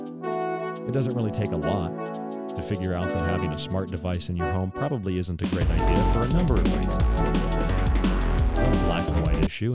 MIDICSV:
0, 0, Header, 1, 7, 480
1, 0, Start_track
1, 0, Tempo, 346821
1, 87, Time_signature, 4, 2, 24, 8
1, 13102, End_track
2, 0, Start_track
2, 0, Title_t, "Brass ensemble"
2, 0, Program_c, 0, 61
2, 328, Note_on_c, 0, 57, 96
2, 328, Note_on_c, 0, 64, 84
2, 328, Note_on_c, 0, 66, 105
2, 779, Note_off_c, 0, 57, 0
2, 779, Note_off_c, 0, 64, 0
2, 779, Note_off_c, 0, 66, 0
2, 807, Note_on_c, 0, 57, 91
2, 807, Note_on_c, 0, 64, 84
2, 807, Note_on_c, 0, 66, 105
2, 928, Note_off_c, 0, 57, 0
2, 928, Note_off_c, 0, 64, 0
2, 928, Note_off_c, 0, 66, 0
2, 2247, Note_on_c, 0, 57, 86
2, 2248, Note_on_c, 0, 64, 81
2, 2248, Note_on_c, 0, 66, 96
2, 2369, Note_off_c, 0, 57, 0
2, 2369, Note_off_c, 0, 64, 0
2, 2369, Note_off_c, 0, 66, 0
2, 2727, Note_on_c, 0, 57, 78
2, 2727, Note_on_c, 0, 64, 71
2, 2727, Note_on_c, 0, 66, 86
2, 2848, Note_off_c, 0, 66, 0
2, 2849, Note_off_c, 0, 57, 0
2, 2849, Note_off_c, 0, 64, 0
2, 4167, Note_on_c, 0, 59, 95
2, 4167, Note_on_c, 0, 62, 90
2, 4167, Note_on_c, 0, 66, 105
2, 4619, Note_off_c, 0, 59, 0
2, 4619, Note_off_c, 0, 62, 0
2, 4619, Note_off_c, 0, 66, 0
2, 4648, Note_on_c, 0, 59, 91
2, 4648, Note_on_c, 0, 62, 86
2, 4648, Note_on_c, 0, 66, 104
2, 4769, Note_off_c, 0, 59, 0
2, 4769, Note_off_c, 0, 62, 0
2, 4769, Note_off_c, 0, 66, 0
2, 6087, Note_on_c, 0, 59, 86
2, 6087, Note_on_c, 0, 62, 80
2, 6087, Note_on_c, 0, 66, 97
2, 6208, Note_off_c, 0, 59, 0
2, 6208, Note_off_c, 0, 62, 0
2, 6208, Note_off_c, 0, 66, 0
2, 6567, Note_on_c, 0, 59, 76
2, 6567, Note_on_c, 0, 62, 71
2, 6567, Note_on_c, 0, 66, 88
2, 6688, Note_off_c, 0, 59, 0
2, 6689, Note_off_c, 0, 62, 0
2, 6689, Note_off_c, 0, 66, 0
2, 8007, Note_on_c, 0, 64, 96
2, 8007, Note_on_c, 0, 66, 93
2, 8007, Note_on_c, 0, 69, 107
2, 8458, Note_off_c, 0, 64, 0
2, 8459, Note_off_c, 0, 66, 0
2, 8459, Note_off_c, 0, 69, 0
2, 8487, Note_on_c, 0, 64, 97
2, 8487, Note_on_c, 0, 66, 88
2, 8487, Note_on_c, 0, 69, 109
2, 8608, Note_off_c, 0, 64, 0
2, 8608, Note_off_c, 0, 66, 0
2, 8608, Note_off_c, 0, 69, 0
2, 9927, Note_on_c, 0, 64, 90
2, 9927, Note_on_c, 0, 66, 84
2, 9927, Note_on_c, 0, 69, 101
2, 10049, Note_off_c, 0, 64, 0
2, 10049, Note_off_c, 0, 66, 0
2, 10049, Note_off_c, 0, 69, 0
2, 10407, Note_on_c, 0, 64, 82
2, 10407, Note_on_c, 0, 66, 73
2, 10407, Note_on_c, 0, 69, 89
2, 10528, Note_off_c, 0, 64, 0
2, 10528, Note_off_c, 0, 69, 0
2, 10529, Note_off_c, 0, 66, 0
2, 11847, Note_on_c, 0, 62, 97
2, 11847, Note_on_c, 0, 64, 92
2, 11847, Note_on_c, 0, 67, 108
2, 12298, Note_off_c, 0, 62, 0
2, 12298, Note_off_c, 0, 64, 0
2, 12298, Note_off_c, 0, 67, 0
2, 12327, Note_on_c, 0, 62, 96
2, 12327, Note_on_c, 0, 64, 90
2, 12327, Note_on_c, 0, 67, 106
2, 12449, Note_off_c, 0, 62, 0
2, 12449, Note_off_c, 0, 64, 0
2, 12449, Note_off_c, 0, 67, 0
2, 13102, End_track
3, 0, Start_track
3, 0, Title_t, "Analog synth pad"
3, 0, Program_c, 1, 89
3, 87, Note_on_c, 1, 52, 79
3, 87, Note_on_c, 1, 57, 71
3, 87, Note_on_c, 1, 61, 75
3, 87, Note_on_c, 1, 66, 90
3, 3889, Note_off_c, 1, 52, 0
3, 3889, Note_off_c, 1, 57, 0
3, 3889, Note_off_c, 1, 61, 0
3, 3927, Note_on_c, 1, 50, 79
3, 3928, Note_on_c, 1, 57, 72
3, 3928, Note_on_c, 1, 59, 73
3, 5792, Note_off_c, 1, 66, 0
3, 5828, Note_off_c, 1, 50, 0
3, 5828, Note_off_c, 1, 57, 0
3, 5829, Note_off_c, 1, 59, 0
3, 7767, Note_on_c, 1, 57, 76
3, 7767, Note_on_c, 1, 61, 75
3, 7768, Note_on_c, 1, 52, 82
3, 7768, Note_on_c, 1, 66, 92
3, 11569, Note_off_c, 1, 57, 0
3, 11569, Note_off_c, 1, 61, 0
3, 11569, Note_off_c, 1, 66, 0
3, 11607, Note_on_c, 1, 59, 75
3, 11607, Note_on_c, 1, 62, 75
3, 11607, Note_on_c, 1, 67, 91
3, 13102, Note_off_c, 1, 52, 0
3, 13102, Note_off_c, 1, 59, 0
3, 13102, Note_off_c, 1, 62, 0
3, 13102, Note_off_c, 1, 67, 0
3, 13102, End_track
4, 0, Start_track
4, 0, Title_t, "Detuned saw bass"
4, 0, Program_c, 2, 39
4, 7767, Note_on_c, 2, 30, 96
4, 8468, Note_off_c, 2, 30, 0
4, 9687, Note_on_c, 2, 33, 93
4, 9908, Note_off_c, 2, 33, 0
4, 10647, Note_on_c, 2, 30, 96
4, 11348, Note_off_c, 2, 30, 0
4, 11367, Note_on_c, 2, 28, 101
4, 11588, Note_off_c, 2, 28, 0
4, 11606, Note_on_c, 2, 28, 93
4, 12308, Note_off_c, 2, 28, 0
4, 13102, End_track
5, 0, Start_track
5, 0, Title_t, "Wobble bass"
5, 0, Program_c, 3, 39
5, 8728, Note_on_c, 3, 28, 98
5, 8948, Note_off_c, 3, 28, 0
5, 8967, Note_on_c, 3, 30, 97
5, 9668, Note_off_c, 3, 30, 0
5, 9927, Note_on_c, 3, 28, 97
5, 10628, Note_off_c, 3, 28, 0
5, 12567, Note_on_c, 3, 38, 99
5, 12788, Note_off_c, 3, 38, 0
5, 12807, Note_on_c, 3, 28, 97
5, 13102, Note_off_c, 3, 28, 0
5, 13102, End_track
6, 0, Start_track
6, 0, Title_t, "Impact"
6, 0, Program_c, 4, 103
6, 7767, Note_on_c, 4, 60, 77
6, 9687, Note_off_c, 4, 60, 0
6, 13102, End_track
7, 0, Start_track
7, 0, Title_t, "Drums"
7, 87, Note_on_c, 9, 69, 48
7, 226, Note_off_c, 9, 69, 0
7, 328, Note_on_c, 9, 69, 27
7, 448, Note_off_c, 9, 69, 0
7, 448, Note_on_c, 9, 69, 58
7, 568, Note_off_c, 9, 69, 0
7, 568, Note_on_c, 9, 69, 46
7, 707, Note_off_c, 9, 69, 0
7, 928, Note_on_c, 9, 69, 27
7, 1048, Note_off_c, 9, 69, 0
7, 1048, Note_on_c, 9, 69, 49
7, 1187, Note_off_c, 9, 69, 0
7, 1288, Note_on_c, 9, 69, 27
7, 1427, Note_off_c, 9, 69, 0
7, 1528, Note_on_c, 9, 69, 47
7, 1648, Note_off_c, 9, 69, 0
7, 1648, Note_on_c, 9, 69, 26
7, 1786, Note_off_c, 9, 69, 0
7, 1888, Note_on_c, 9, 69, 55
7, 2008, Note_off_c, 9, 69, 0
7, 2008, Note_on_c, 9, 69, 50
7, 2146, Note_off_c, 9, 69, 0
7, 2247, Note_on_c, 9, 69, 27
7, 2367, Note_off_c, 9, 69, 0
7, 2367, Note_on_c, 9, 69, 59
7, 2488, Note_off_c, 9, 69, 0
7, 2488, Note_on_c, 9, 69, 48
7, 2627, Note_off_c, 9, 69, 0
7, 2848, Note_on_c, 9, 69, 28
7, 2968, Note_off_c, 9, 69, 0
7, 2968, Note_on_c, 9, 69, 52
7, 3107, Note_off_c, 9, 69, 0
7, 3208, Note_on_c, 9, 69, 28
7, 3346, Note_off_c, 9, 69, 0
7, 3447, Note_on_c, 9, 69, 50
7, 3568, Note_off_c, 9, 69, 0
7, 3568, Note_on_c, 9, 69, 27
7, 3706, Note_off_c, 9, 69, 0
7, 3807, Note_on_c, 9, 69, 58
7, 3927, Note_off_c, 9, 69, 0
7, 3927, Note_on_c, 9, 69, 51
7, 4065, Note_off_c, 9, 69, 0
7, 4168, Note_on_c, 9, 69, 28
7, 4287, Note_off_c, 9, 69, 0
7, 4287, Note_on_c, 9, 69, 60
7, 4407, Note_off_c, 9, 69, 0
7, 4407, Note_on_c, 9, 69, 50
7, 4546, Note_off_c, 9, 69, 0
7, 4767, Note_on_c, 9, 69, 28
7, 4888, Note_off_c, 9, 69, 0
7, 4888, Note_on_c, 9, 69, 50
7, 5027, Note_off_c, 9, 69, 0
7, 5128, Note_on_c, 9, 69, 28
7, 5267, Note_off_c, 9, 69, 0
7, 5368, Note_on_c, 9, 69, 50
7, 5488, Note_off_c, 9, 69, 0
7, 5488, Note_on_c, 9, 69, 27
7, 5627, Note_off_c, 9, 69, 0
7, 5728, Note_on_c, 9, 69, 61
7, 5867, Note_off_c, 9, 69, 0
7, 7528, Note_on_c, 9, 38, 60
7, 7648, Note_off_c, 9, 38, 0
7, 7648, Note_on_c, 9, 38, 72
7, 7767, Note_on_c, 9, 36, 123
7, 7769, Note_on_c, 9, 42, 100
7, 7769, Note_on_c, 9, 49, 106
7, 7769, Note_on_c, 9, 69, 51
7, 7786, Note_off_c, 9, 38, 0
7, 7906, Note_off_c, 9, 36, 0
7, 7907, Note_off_c, 9, 42, 0
7, 7907, Note_off_c, 9, 49, 0
7, 7907, Note_off_c, 9, 69, 0
7, 8009, Note_on_c, 9, 42, 67
7, 8009, Note_on_c, 9, 69, 28
7, 8128, Note_off_c, 9, 69, 0
7, 8128, Note_on_c, 9, 40, 35
7, 8128, Note_on_c, 9, 69, 59
7, 8147, Note_off_c, 9, 42, 0
7, 8248, Note_off_c, 9, 69, 0
7, 8248, Note_on_c, 9, 38, 115
7, 8248, Note_on_c, 9, 42, 94
7, 8248, Note_on_c, 9, 69, 49
7, 8267, Note_off_c, 9, 40, 0
7, 8386, Note_off_c, 9, 38, 0
7, 8386, Note_off_c, 9, 42, 0
7, 8386, Note_off_c, 9, 69, 0
7, 8488, Note_on_c, 9, 42, 71
7, 8608, Note_on_c, 9, 38, 38
7, 8608, Note_on_c, 9, 69, 28
7, 8627, Note_off_c, 9, 42, 0
7, 8728, Note_off_c, 9, 69, 0
7, 8728, Note_on_c, 9, 42, 101
7, 8728, Note_on_c, 9, 69, 50
7, 8747, Note_off_c, 9, 38, 0
7, 8848, Note_on_c, 9, 40, 35
7, 8866, Note_off_c, 9, 42, 0
7, 8866, Note_off_c, 9, 69, 0
7, 8967, Note_on_c, 9, 36, 107
7, 8968, Note_on_c, 9, 42, 70
7, 8968, Note_on_c, 9, 69, 28
7, 8986, Note_off_c, 9, 40, 0
7, 9088, Note_on_c, 9, 40, 50
7, 9106, Note_off_c, 9, 36, 0
7, 9107, Note_off_c, 9, 42, 0
7, 9107, Note_off_c, 9, 69, 0
7, 9208, Note_on_c, 9, 38, 118
7, 9208, Note_on_c, 9, 42, 97
7, 9208, Note_on_c, 9, 69, 50
7, 9227, Note_off_c, 9, 40, 0
7, 9328, Note_off_c, 9, 69, 0
7, 9328, Note_on_c, 9, 40, 37
7, 9328, Note_on_c, 9, 69, 26
7, 9347, Note_off_c, 9, 38, 0
7, 9347, Note_off_c, 9, 42, 0
7, 9448, Note_on_c, 9, 42, 71
7, 9466, Note_off_c, 9, 40, 0
7, 9466, Note_off_c, 9, 69, 0
7, 9568, Note_on_c, 9, 69, 59
7, 9587, Note_off_c, 9, 42, 0
7, 9687, Note_off_c, 9, 69, 0
7, 9687, Note_on_c, 9, 36, 127
7, 9687, Note_on_c, 9, 42, 95
7, 9687, Note_on_c, 9, 69, 49
7, 9825, Note_off_c, 9, 36, 0
7, 9826, Note_off_c, 9, 42, 0
7, 9826, Note_off_c, 9, 69, 0
7, 9927, Note_on_c, 9, 42, 65
7, 9927, Note_on_c, 9, 69, 26
7, 10047, Note_off_c, 9, 69, 0
7, 10047, Note_on_c, 9, 40, 36
7, 10047, Note_on_c, 9, 69, 59
7, 10066, Note_off_c, 9, 42, 0
7, 10167, Note_off_c, 9, 69, 0
7, 10167, Note_on_c, 9, 38, 120
7, 10167, Note_on_c, 9, 42, 89
7, 10167, Note_on_c, 9, 69, 47
7, 10186, Note_off_c, 9, 40, 0
7, 10305, Note_off_c, 9, 38, 0
7, 10305, Note_off_c, 9, 42, 0
7, 10305, Note_off_c, 9, 69, 0
7, 10406, Note_on_c, 9, 46, 79
7, 10527, Note_on_c, 9, 38, 38
7, 10527, Note_on_c, 9, 69, 27
7, 10545, Note_off_c, 9, 46, 0
7, 10647, Note_off_c, 9, 69, 0
7, 10647, Note_on_c, 9, 42, 95
7, 10647, Note_on_c, 9, 69, 49
7, 10665, Note_off_c, 9, 38, 0
7, 10767, Note_on_c, 9, 40, 34
7, 10785, Note_off_c, 9, 42, 0
7, 10785, Note_off_c, 9, 69, 0
7, 10887, Note_on_c, 9, 36, 111
7, 10887, Note_on_c, 9, 42, 67
7, 10887, Note_on_c, 9, 69, 27
7, 10905, Note_off_c, 9, 40, 0
7, 11007, Note_on_c, 9, 40, 50
7, 11025, Note_off_c, 9, 36, 0
7, 11025, Note_off_c, 9, 42, 0
7, 11025, Note_off_c, 9, 69, 0
7, 11127, Note_on_c, 9, 38, 122
7, 11127, Note_on_c, 9, 42, 94
7, 11127, Note_on_c, 9, 69, 49
7, 11145, Note_off_c, 9, 40, 0
7, 11247, Note_off_c, 9, 69, 0
7, 11247, Note_on_c, 9, 69, 26
7, 11265, Note_off_c, 9, 38, 0
7, 11265, Note_off_c, 9, 42, 0
7, 11367, Note_on_c, 9, 42, 70
7, 11386, Note_off_c, 9, 69, 0
7, 11486, Note_on_c, 9, 69, 57
7, 11506, Note_off_c, 9, 42, 0
7, 11607, Note_off_c, 9, 69, 0
7, 11607, Note_on_c, 9, 36, 127
7, 11607, Note_on_c, 9, 42, 89
7, 11607, Note_on_c, 9, 69, 47
7, 11745, Note_off_c, 9, 36, 0
7, 11746, Note_off_c, 9, 42, 0
7, 11746, Note_off_c, 9, 69, 0
7, 11847, Note_on_c, 9, 42, 63
7, 11847, Note_on_c, 9, 69, 26
7, 11967, Note_off_c, 9, 69, 0
7, 11967, Note_on_c, 9, 40, 34
7, 11967, Note_on_c, 9, 69, 56
7, 11985, Note_off_c, 9, 42, 0
7, 12087, Note_off_c, 9, 69, 0
7, 12087, Note_on_c, 9, 38, 122
7, 12087, Note_on_c, 9, 42, 90
7, 12087, Note_on_c, 9, 69, 46
7, 12106, Note_off_c, 9, 40, 0
7, 12226, Note_off_c, 9, 38, 0
7, 12226, Note_off_c, 9, 42, 0
7, 12226, Note_off_c, 9, 69, 0
7, 12326, Note_on_c, 9, 42, 65
7, 12447, Note_on_c, 9, 38, 40
7, 12447, Note_on_c, 9, 69, 27
7, 12465, Note_off_c, 9, 42, 0
7, 12567, Note_off_c, 9, 69, 0
7, 12567, Note_on_c, 9, 42, 91
7, 12567, Note_on_c, 9, 69, 48
7, 12585, Note_off_c, 9, 38, 0
7, 12687, Note_on_c, 9, 40, 34
7, 12705, Note_off_c, 9, 42, 0
7, 12705, Note_off_c, 9, 69, 0
7, 12807, Note_on_c, 9, 36, 112
7, 12807, Note_on_c, 9, 42, 65
7, 12807, Note_on_c, 9, 69, 28
7, 12826, Note_off_c, 9, 40, 0
7, 12927, Note_on_c, 9, 40, 49
7, 12945, Note_off_c, 9, 36, 0
7, 12946, Note_off_c, 9, 42, 0
7, 12946, Note_off_c, 9, 69, 0
7, 13047, Note_on_c, 9, 38, 124
7, 13047, Note_on_c, 9, 42, 91
7, 13047, Note_on_c, 9, 69, 47
7, 13066, Note_off_c, 9, 40, 0
7, 13102, Note_off_c, 9, 38, 0
7, 13102, Note_off_c, 9, 42, 0
7, 13102, Note_off_c, 9, 69, 0
7, 13102, End_track
0, 0, End_of_file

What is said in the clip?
It doesn't really take a lot to figure out that having a smart device in your home probably isn't a great idea for a number of reasons. It's not a black or white issue,